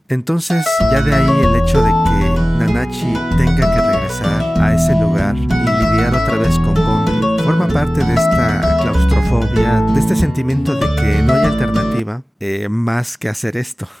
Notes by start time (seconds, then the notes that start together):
0.50 F#5
0.66 E5
0.80 A1 A2 E5
0.96 F#5
1.11 E3 A3 C#4 E4 E5
1.28 C#5
1.42 E1 E2 C#5
1.74 E3 A3 C#4 E4 A4
2.05 E1 E2 B4
2.21 C#5
2.36 E3 G#3 B3 E4 B4
2.68 B1 B2 G#4
3.00 E3 G#3 B3 E4
3.15 B3 E4 B4
3.30 E1 E2
3.47 F#5
3.62 E3 G#3 B3 E4 E5
3.78 E5
3.93 B1 B2 C#5
4.09 B4
4.24 E3 G#3 B3 E4 D5
4.40 B3 E4 E5
4.55 E1 E2
4.86 E3 G#3 B3 E4
5.18 C#2 B2
5.49 B1 E3 G#3 B3 E4 F#5
5.65 B3 E4 E5
5.80 A1 A2 E5
5.98 F#5
6.11 E3 A3 C#4 E4 E5
6.29 C#5
6.43 E1 E2 C#5
6.75 E3 A3 C#4 E4 A4
7.07 A1 A2 B4
7.22 C#5
7.38 E3 A3 C#4 E4 B4
7.69 E1 E2 A4
8.00 E3 A3 C#4 E4 F#5
8.17 E5
8.31 E1 E2 E5
8.48 F#5
8.62 D2 E3 G#3 B3 E4 E5
8.78 C#5
8.93 C#2 F#2 B4
9.11 G#4
9.25 B1 G#2
9.41 B4
9.56 A1 A2 A4
9.87 E3 A3 C#4 E4
10.18 E2 B2
10.50 C#3
10.67 C#5
10.80 D2 D3 D5
10.97 F#5
11.11 D3 A3 D4 F#4
11.29 E5
11.43 A1 A2 D5
11.74 D3 A3 D4 F#4 D5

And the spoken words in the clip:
Entonces, ya de ahí el hecho de que Nanachi tenga que regresar a ese lugar y lidiar otra vez con Bondriud forma parte de esta claustrofobia, de este sentimiento de que no hay alternativa eh, más que hacer esto.